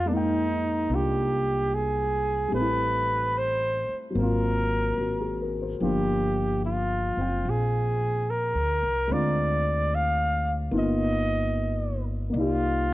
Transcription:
0.00 0.86 F2 medium
0.06 2.51 G#3 soft
0.06 0.89 A#3 soft
0.06 0.15 D4 soft
0.13 2.55 D#4 soft
0.13 0.96 D#4 medium
0.13 2.57 G5 medium
0.90 2.49 C2 medium
0.90 2.53 A#3 soft
0.90 2.54 D4 soft
0.94 2.55 F4 soft
0.94 1.76 G4 medium
1.74 2.54 G#4 medium
2.48 4.14 G3 soft
2.48 4.16 A3 soft
2.52 3.85 A1 medium
2.52 4.16 C4 soft
2.52 3.39 B4 medium
2.60 4.20 E4 medium
3.38 4.00 C5 medium
3.89 muted upright bass stroke soft
4.10 5.78 F#3 soft
4.14 4.94 G#1 medium
4.14 5.80 A#3 soft
4.14 5.82 C4 soft
4.19 5.81 F4 medium
4.19 5.51 A#4 medium
4.97 5.76 G#1 medium
4.97 5.38 F#4 soft
5.20 5.55 G#4 soft
5.42 5.67 A#4 soft
5.62 5.90 C5 soft
5.80 7.14 G1 medium
5.80 9.09 F3 soft
5.80 9.10 A#3 soft
5.80 9.09 D4 soft
5.80 7.18 F4 soft
5.80 6.60 G4 medium
6.65 7.51 F4 medium
7.17 7.43 F#1 medium
7.17 9.08 C4 soft
7.17 9.10 F4 soft
7.17 9.11 G5 soft
7.45 8.51 A#1 medium
7.50 8.32 G#4 medium
8.30 9.14 A#4 medium
8.55 8.80 D2 medium
8.83 9.08 C2 medium
9.07 10.67 D2 medium
9.07 10.70 G#3 soft
9.07 10.71 C4 soft
9.07 10.72 D4 soft
9.12 10.72 F4 medium
9.12 9.96 D5 medium
9.95 10.56 F5 medium
10.71 12.30 G1 medium
10.71 12.28 A#3 medium
10.71 12.34 B3 medium
10.71 12.34 D#4 soft
10.71 12.35 F4 medium
10.78 12.06 D#5 medium
12.30 12.93 A#3 soft
12.30 12.93 D5 soft
12.34 12.93 C2 medium
12.34 12.93 D#4 soft
12.40 12.93 F4 medium
12.40 12.93 G4 medium

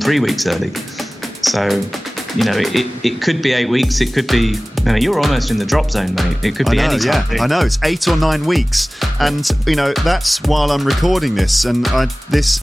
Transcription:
0.05 kick loud
0.05 snare medium
0.05 closed hi-hat medium
0.17 closed hi-hat soft
0.29 snare medium
0.29 open hi-hat loud
0.40 closed hi-hat medium
0.52 kick loud
0.52 snare medium
0.52 closed hi-hat medium
0.76 snare medium
0.76 open hi-hat loud
0.88 closed hi-hat soft
1.00 kick loud
1.00 snare medium
1.00 closed hi-hat medium
1.11 closed hi-hat soft
1.23 snare medium
1.23 open hi-hat loud
1.35 closed hi-hat medium
1.47 kick loud
1.47 snare medium
1.47 closed hi-hat medium
1.70 snare medium
1.70 open hi-hat loud
1.82 closed hi-hat soft
1.94 kick loud
1.94 snare medium
1.94 closed hi-hat medium
2.06 snare medium
2.06 closed hi-hat soft
2.18 snare medium
2.18 open hi-hat loud
2.30 snare medium
2.30 closed hi-hat soft
2.41 kick loud
2.41 snare medium
2.41 closed hi-hat medium
2.53 snare medium
2.65 snare loud
2.65 open hi-hat loud
2.77 snare medium
2.77 closed hi-hat soft
3.83 kick loud
3.83 closed hi-hat medium
3.83 crash loud
3.95 closed hi-hat soft
4.07 open hi-hat loud
4.18 closed hi-hat soft
4.30 kick loud
4.30 clap loud
4.30 closed hi-hat medium
4.42 closed hi-hat soft
4.54 open hi-hat loud
4.66 closed hi-hat soft
4.77 kick loud
4.77 closed hi-hat loud
4.89 closed hi-hat soft
5.01 open hi-hat loud
5.13 closed hi-hat soft
5.24 kick loud
5.24 clap loud
5.24 closed hi-hat medium
5.37 closed hi-hat soft
5.48 open hi-hat loud
5.60 closed hi-hat soft
5.72 kick loud
5.72 closed hi-hat medium
5.84 closed hi-hat soft
5.96 open hi-hat loud
6.07 closed hi-hat soft
6.19 kick loud
6.19 clap loud
6.19 closed hi-hat loud
6.31 closed hi-hat soft
6.43 open hi-hat loud
6.55 closed hi-hat soft
6.66 kick loud
6.66 closed hi-hat loud
6.78 closed hi-hat soft
6.90 open hi-hat loud
7.02 clap soft
7.02 closed hi-hat soft
7.13 kick loud
7.13 clap loud
7.13 closed hi-hat medium
7.26 closed hi-hat soft
7.37 open hi-hat loud
7.49 closed hi-hat soft
7.61 kick loud
7.61 closed hi-hat medium
7.73 closed hi-hat soft
7.85 open hi-hat loud
7.97 closed hi-hat soft
8.08 kick loud
8.08 clap loud
8.08 closed hi-hat medium
8.20 closed hi-hat soft
8.32 open hi-hat loud
8.44 closed hi-hat soft
8.56 kick loud
8.56 closed hi-hat medium
8.67 closed hi-hat soft
8.79 open hi-hat loud
8.91 closed hi-hat soft
9.03 kick loud
9.03 clap loud
9.03 closed hi-hat medium
9.15 closed hi-hat soft
9.26 open hi-hat loud
9.38 closed hi-hat soft
9.50 kick loud
9.50 closed hi-hat medium
9.62 closed hi-hat soft
9.74 open hi-hat loud
9.86 closed hi-hat soft
9.97 kick loud
9.97 clap loud
9.97 closed hi-hat medium
10.09 closed hi-hat soft
10.21 open hi-hat loud
10.33 closed hi-hat soft
10.44 kick loud
10.44 closed hi-hat loud
10.56 closed hi-hat soft
10.68 open hi-hat loud
10.80 clap soft
10.80 closed hi-hat soft
10.91 kick loud
10.91 clap loud
10.91 closed hi-hat medium
11.04 closed hi-hat soft
11.15 open hi-hat loud
11.27 closed hi-hat soft
11.39 kick loud
11.39 closed hi-hat medium
11.51 closed hi-hat soft
11.63 open hi-hat loud
11.75 closed hi-hat soft
11.86 kick loud
11.86 clap loud
11.86 closed hi-hat medium
11.98 closed hi-hat soft
12.10 open hi-hat loud
12.22 closed hi-hat soft
12.34 kick loud
12.34 closed hi-hat medium
12.45 closed hi-hat soft
12.57 open hi-hat loud

